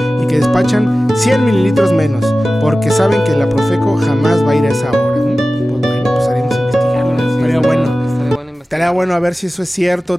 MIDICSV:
0, 0, Header, 1, 3, 480
1, 0, Start_track
1, 0, Key_signature, 2, "minor"
1, 0, Tempo, 451128
1, 1162, Time_signature, 4, 2, 24, 8
1, 8891, End_track
2, 0, Start_track
2, 0, Title_t, "Nylon-string guitar"
2, 0, Program_c, 0, 24
2, 0, Note_on_c, 0, 71, 84
2, 414, Note_off_c, 0, 71, 0
2, 443, Note_on_c, 0, 73, 86
2, 658, Note_off_c, 0, 73, 0
2, 683, Note_on_c, 0, 71, 71
2, 1133, Note_off_c, 0, 71, 0
2, 1161, Note_on_c, 0, 69, 89
2, 1377, Note_off_c, 0, 69, 0
2, 1404, Note_on_c, 0, 71, 80
2, 1854, Note_off_c, 0, 71, 0
2, 1882, Note_on_c, 0, 73, 87
2, 2097, Note_off_c, 0, 73, 0
2, 2363, Note_on_c, 0, 73, 66
2, 2578, Note_off_c, 0, 73, 0
2, 2606, Note_on_c, 0, 71, 75
2, 2819, Note_off_c, 0, 71, 0
2, 3085, Note_on_c, 0, 69, 89
2, 3299, Note_off_c, 0, 69, 0
2, 3320, Note_on_c, 0, 71, 85
2, 3772, Note_off_c, 0, 71, 0
2, 3806, Note_on_c, 0, 69, 85
2, 4019, Note_off_c, 0, 69, 0
2, 4278, Note_on_c, 0, 71, 74
2, 4495, Note_off_c, 0, 71, 0
2, 4518, Note_on_c, 0, 69, 81
2, 4971, Note_off_c, 0, 69, 0
2, 5004, Note_on_c, 0, 71, 88
2, 5218, Note_off_c, 0, 71, 0
2, 5245, Note_on_c, 0, 73, 78
2, 5695, Note_off_c, 0, 73, 0
2, 5726, Note_on_c, 0, 74, 84
2, 5939, Note_off_c, 0, 74, 0
2, 6204, Note_on_c, 0, 74, 79
2, 6418, Note_off_c, 0, 74, 0
2, 6439, Note_on_c, 0, 73, 83
2, 6655, Note_off_c, 0, 73, 0
2, 6924, Note_on_c, 0, 71, 82
2, 7138, Note_off_c, 0, 71, 0
2, 7166, Note_on_c, 0, 73, 79
2, 7615, Note_off_c, 0, 73, 0
2, 7644, Note_on_c, 0, 71, 80
2, 8094, Note_off_c, 0, 71, 0
2, 8122, Note_on_c, 0, 73, 87
2, 8337, Note_off_c, 0, 73, 0
2, 8362, Note_on_c, 0, 71, 71
2, 8813, Note_off_c, 0, 71, 0
2, 8842, Note_on_c, 0, 69, 89
2, 8891, Note_off_c, 0, 69, 0
2, 8891, End_track
3, 0, Start_track
3, 0, Title_t, "Tine electric piano"
3, 0, Program_c, 1, 4
3, 0, Control_c, 1, 64, 127
3, 0, Note_on_c, 1, 47, 95
3, 0, Note_on_c, 1, 59, 87
3, 0, Note_on_c, 1, 62, 95
3, 186, Note_off_c, 1, 47, 0
3, 199, Note_on_c, 1, 47, 93
3, 431, Note_off_c, 1, 59, 0
3, 444, Note_on_c, 1, 59, 94
3, 668, Note_off_c, 1, 59, 0
3, 680, Note_on_c, 1, 59, 91
3, 908, Note_off_c, 1, 59, 0
3, 921, Note_off_c, 1, 62, 0
3, 921, Note_on_c, 1, 59, 83
3, 1160, Note_off_c, 1, 47, 0
3, 1160, Note_on_c, 1, 45, 96
3, 1161, Note_off_c, 1, 59, 0
3, 1176, Control_c, 1, 64, 0
3, 1375, Control_c, 1, 64, 127
3, 1401, Note_on_c, 1, 57, 81
3, 1645, Note_on_c, 1, 61, 101
3, 2115, Note_off_c, 1, 45, 0
3, 2127, Note_on_c, 1, 45, 94
3, 2347, Note_off_c, 1, 57, 0
3, 2359, Note_on_c, 1, 57, 82
3, 2590, Note_off_c, 1, 57, 0
3, 2603, Note_on_c, 1, 57, 92
3, 2827, Note_off_c, 1, 57, 0
3, 2840, Note_on_c, 1, 57, 92
3, 2843, Note_off_c, 1, 61, 0
3, 3071, Note_off_c, 1, 45, 0
3, 3083, Note_on_c, 1, 45, 100
3, 3310, Note_off_c, 1, 57, 0
3, 3323, Note_on_c, 1, 57, 91
3, 3560, Note_on_c, 1, 61, 90
3, 4028, Note_off_c, 1, 45, 0
3, 4040, Note_on_c, 1, 45, 88
3, 4265, Note_off_c, 1, 57, 0
3, 4278, Note_on_c, 1, 57, 93
3, 4510, Note_off_c, 1, 57, 0
3, 4523, Note_on_c, 1, 57, 91
3, 4753, Note_off_c, 1, 57, 0
3, 4761, Note_off_c, 1, 61, 0
3, 4765, Note_on_c, 1, 57, 90
3, 5001, Note_off_c, 1, 45, 0
3, 5004, Note_off_c, 1, 57, 0
3, 5015, Control_c, 1, 64, 0
3, 5204, Control_c, 1, 64, 127
3, 5246, Note_on_c, 1, 59, 85
3, 5485, Note_on_c, 1, 62, 99
3, 5962, Note_on_c, 1, 47, 84
3, 6188, Note_off_c, 1, 59, 0
3, 6201, Note_on_c, 1, 59, 87
3, 6426, Note_off_c, 1, 59, 0
3, 6439, Note_on_c, 1, 59, 94
3, 6666, Note_off_c, 1, 59, 0
3, 6679, Note_on_c, 1, 59, 88
3, 6683, Note_off_c, 1, 62, 0
3, 6915, Note_off_c, 1, 47, 0
3, 6928, Note_on_c, 1, 47, 100
3, 7153, Note_off_c, 1, 59, 0
3, 7166, Note_on_c, 1, 59, 90
3, 7401, Note_on_c, 1, 62, 96
3, 7866, Note_off_c, 1, 47, 0
3, 7879, Note_on_c, 1, 47, 92
3, 8111, Note_off_c, 1, 59, 0
3, 8124, Note_on_c, 1, 59, 90
3, 8347, Note_off_c, 1, 59, 0
3, 8360, Note_on_c, 1, 59, 90
3, 8589, Note_off_c, 1, 59, 0
3, 8601, Note_off_c, 1, 62, 0
3, 8601, Note_on_c, 1, 59, 82
3, 8840, Note_off_c, 1, 47, 0
3, 8840, Note_on_c, 1, 45, 97
3, 8842, Note_off_c, 1, 59, 0
3, 8857, Control_c, 1, 64, 0
3, 8891, Note_off_c, 1, 45, 0
3, 8891, End_track
0, 0, End_of_file